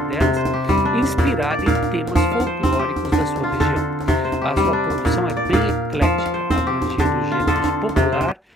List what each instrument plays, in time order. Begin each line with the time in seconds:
Already playing: kora D3 C4 F4 G4 A4
0.05 djembe slap
0.13 djembe slap
0.20 kora C3, djembe tone, djembe bass
0.36 kora C5
0.45 djembe slap, djembe tone
0.53 kora G4
0.69 kora G3, djembe bass
0.78 djembe slap, djembe tone
0.85 kora D4, djembe slap
0.94 djembe slap
1.02 djembe tone
1.09 djembe slap
1.18 kora A#2, djembe slap, djembe bass
1.26 djembe slap, djembe tone
1.34 djembe slap
1.43 djembe slap
1.50 kora D5
1.59 djembe slap, djembe tone
1.66 kora A#2 F5, djembe bass
1.75 djembe slap
1.83 djembe tone
2.07 djembe slap
2.15 kora F3, djembe tone, djembe bass
2.32 kora F5
2.40 djembe slap, djembe tone
2.47 kora C5, djembe slap
2.63 kora C4, djembe bass
2.73 djembe slap, djembe tone
2.79 kora G4, djembe slap
2.96 djembe tone
3.05 djembe slap
3.12 kora D3, djembe bass
3.20 djembe slap, djembe tone
3.28 djembe slap
3.36 djembe slap
3.43 kora F4, djembe slap
3.52 djembe tone
3.60 kora D3 A4, djembe bass
3.76 djembe tone
3.92 djembe slap
4.00 djembe slap
4.08 kora C3, djembe tone, djembe bass
4.25 kora C5
4.32 djembe slap, djembe tone
4.41 kora G4
4.57 kora G3, djembe bass
4.65 djembe slap, djembe tone
4.73 kora D4, djembe slap
4.90 djembe tone
4.98 djembe slap
5.05 kora A#2, djembe bass
5.14 djembe slap, djembe tone
5.22 djembe slap
5.30 djembe slap
5.37 kora D5, djembe slap
5.45 djembe tone
5.53 kora A#2 F5, djembe bass
5.62 djembe slap
5.69 djembe tone
5.85 djembe slap
5.93 djembe slap
6.02 kora F3, djembe tone, djembe bass
6.18 kora F5
6.26 djembe slap
6.34 kora C5, djembe slap
6.50 kora C4, djembe bass
6.58 djembe slap, djembe tone
6.66 kora G4, djembe slap
6.82 djembe tone
6.90 djembe slap
6.98 kora D3, djembe bass
7.06 djembe slap, djembe tone
7.31 kora F4, djembe slap
7.40 djembe tone
7.47 kora D3 A4, djembe bass
7.56 djembe slap
7.64 djembe tone
7.89 djembe slap
7.96 kora C3, djembe slap, djembe tone, djembe bass
8.12 kora C5, djembe slap
8.21 djembe slap, djembe tone
8.28 kora G4